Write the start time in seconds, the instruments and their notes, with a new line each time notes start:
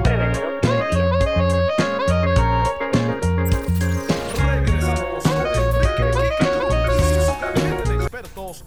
0.05 fingered electric bass A#1, horn section C#4 G#4 A#4, upright piano D#5, kick, closed hi-hat
0.20 tonewheel organ C#4 G#4 C5
0.34 upright piano C#5, closed hi-hat
0.63 fingered electric bass A#2, clean electric guitar A#2 G#3 C#4 F4, harmonica C#5, snare, closed hi-hat
0.77 tonewheel organ C#4 G#4 C5, muted fingered electric bass stroke
0.81 harmonica D#5
0.92 fingered electric bass F2, harmonica C#5, closed hi-hat
1.11 harmonica C#5
1.20 tonewheel organ C#4 G#4 C5, kick, closed hi-hat
1.26 harmonica D#5
1.36 fingered electric bass F2
1.40 harmonica C#5
1.50 harmonica C#5, closed hi-hat
1.70 harmonica D#5
1.78 clean electric guitar A#2 G#3 C#4 F4, tonewheel organ C#4 G#4 C5, snare, closed hi-hat
1.83 harmonica C#5
1.99 harmonica C#5
2.06 fingered electric bass F2, horn section C#4 G#4 A#4, closed hi-hat
2.11 harmonica D#5
2.22 tonewheel organ C#4 G#4 C5, harmonica C#5
2.36 fingered electric bass A#1, horn section C#4 G#4 C#5, kick, closed hi-hat
2.40 harmonica A#4
2.61 upright piano C5, closed hi-hat
2.65 upright piano C#5
2.80 tonewheel organ C#4 G#4 C5, upright piano A#4
2.89 upright piano C5
2.93 clean electric guitar A#2 G#3 C#4 F4, fingered electric bass A#2, upright piano C#5, snare, closed hi-hat
3.08 upright piano A#4, muted fingered electric bass stroke
3.22 fingered electric bass F2, upright piano A#4, closed hi-hat
3.38 tonewheel organ C#4 G#4 C5
3.52 kick, closed hi-hat
3.68 fingered electric bass F2
3.81 tonewheel organ C#4 G#4 C5, closed hi-hat
4.09 clean electric guitar A#2 G#3 C#4 F4, snare, closed hi-hat
4.38 fingered electric bass C#2, tonewheel organ C#4 G#4 C5, horn section C#4 G#4 A#4, kick, closed hi-hat
4.67 fingered electric bass D#2, horn section F#3 D#4 C#5, kick, closed hi-hat
4.82 tonewheel organ F4 F#4 C#5
4.96 closed hi-hat
5.25 clean electric guitar D#3 A#3 C#4 F#4, fingered electric bass D#3, harmonica C#5, snare, closed hi-hat
5.40 tonewheel organ F4 F#4 C#5, muted fingered electric bass stroke
5.45 harmonica D#5
5.54 fingered electric bass A#1, closed hi-hat
5.58 harmonica C#5
5.73 harmonica C#5
5.82 tonewheel organ F4 F#4 G#4, harmonica D#5, kick, closed hi-hat
5.98 fingered electric bass A#1
6.02 harmonica C#5
6.13 harmonica C#5, closed hi-hat
6.30 harmonica D#5
6.39 clean electric guitar D#3 A#3 C#4 F#4, tonewheel organ F4 F#4 C#5, snare, closed hi-hat
6.45 harmonica C#5
6.60 harmonica C#5
6.69 fingered electric bass A#1, horn section D#4 F#4 C#5, harmonica D#5, closed hi-hat
6.84 tonewheel organ F4 F#4 C#5
6.88 harmonica C#5
6.98 fingered electric bass D#2, horn section D#4 F#4 C#5, harmonica C#5, kick, closed hi-hat
7.28 upright piano G#5, closed hi-hat
7.42 tonewheel organ F4 F#4 C#5, upright piano D#5
7.56 fingered electric bass D#3, clean electric guitar D#3 A#3 C#4 F#4, upright piano C#5, snare, closed hi-hat
7.72 upright piano A#4, muted fingered electric bass stroke
7.84 fingered electric bass A#1, upright piano G#4, closed hi-hat
7.99 tonewheel organ F4 F#4 C#5